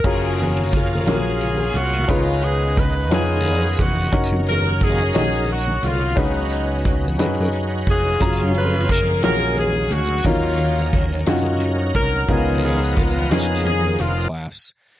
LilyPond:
<<
  \new Staff \with { instrumentName = "Saxophone section" } { \time 6/8 \key fis \major \tempo 4. = 59 << { gis'8 gis'8 eis'8 gis'4 fis'8 | eis'8 gis'8 b'8 gis'4 fis'8 | r8 ais'8 gis'8 gis'8 fis'8 eis'8 | dis'4 r4. gis'8~ |
gis'8 b'8 ais'8 ais'8 gis'8 fis'8 | eis'4 r4. ais'8 | gis'8 gis'8 eis'8 gis'8 gis'8 eis'8 | } \\ { <cis' eis'>4. <cis' eis'>4. | <gis b>4. <b eis'>4. | r2. | <fis b>4. r4 <cis' eis'>8~ |
<cis' eis'>4 r2 | <ais cis'>4. r4. | <b eis'>4. r4. | } >> }
  \new Staff \with { instrumentName = "Grand piano" } { \time 6/8 \key fis \major <fis cis' eis' gis' ais'>4 r8 <fis cis' eis' gis' ais'>4 r8 | <cis' dis' eis' gis' b'>4 r8 <cis' dis' eis' gis' b'>4 r8 | <cis' dis' fis' ais' cis''>4 r8 <cis' dis' fis' ais' dis''>4 r8 | <cis' dis' fis' gis' b'>4 r8 <cis' dis' fis' gis' b'>4 r8 |
<fis cis' eis' gis' ais''>4 r8 <cis' eis' fis' gis' ais'>4 r8 | <fis cis' dis' eis' ais'>4 r8 <cis' dis' eis' fis' cis''>4 r8 | <b cis' dis' eis' ais'>4 r8 <b cis' dis' eis' gis'>4 r8 | }
  \new Staff \with { instrumentName = "Grand piano" } { \clef bass \time 6/8 \key fis \major r2. | cis4. r4. | r2. | cis4. r4. |
r2. | dis4. r4. | cis4. r4. | }
  \new Staff \with { instrumentName = "Tonewheel organ" } { \time 6/8 \key fis \major <fis ais gis' eis''>2. | <dis cis' dis' b'>2. | <fis cis' dis' ais'>2. | <fis cis' dis' b'>2. |
<fis gis g' gis' eis''>2. | <fis cis' dis' ais'>2. | <eis b dis' ais'>2. | }
  \new Staff \with { instrumentName = "Fingered electric bass" } { \clef bass \time 6/8 \key fis \major fis,,4. ais,,4 bis,,8 | cis,4. eis,4 eis,,8 | fis,,4. ais,,4 bis,,8 | cis,4. fis,4 eis,,8 |
fis,,4. ais,,4 d,8 | dis,4. fis,4 bis,,8 | cis,4. eis,4 eis,,8 | }
  \new DrumStaff \with { instrumentName = "Drums" } \drummode { \time 6/8 <cymc bd>8 hh8 <hh bd>8 <hh sn>8 hh8 hh8 | <hh bd>8 hh8 <hh bd sn>8 <hh sn>8 hh8 <hh bd>8 | <hh bd>8 hh8 <hh bd>8 <hh sn>8 hh8 hh8 | <hh bd>8 hh8 <hh bd sn>8 <hh sn>8 hh8 <hh bd>8 |
<hh bd>8 hh8 <hh bd>8 <hh sn>8 hh8 hh8 | <hh bd>8 hh8 <hh bd sn>8 <hh sn>8 hh8 <hh bd>8 | <hh bd>8 hh8 <hh bd>8 <hh sn>8 hh8 hh8 | }
>>